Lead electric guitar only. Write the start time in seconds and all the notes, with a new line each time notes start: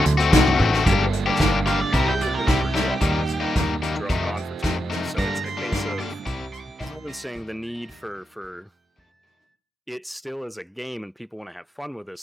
1.68 F5
1.81 D5
1.95 A#4
2.08 G5
2.22 D5
2.35 A#4
2.48 G4
5.18 A#5
5.45 C6
5.99 D6
6.27 D6
6.53 D6
6.79 C6
7.08 A#5
7.63 A#5
7.77 A#5
8.04 G5
8.18 F5
8.72 G5
8.99 A5
9.26 A5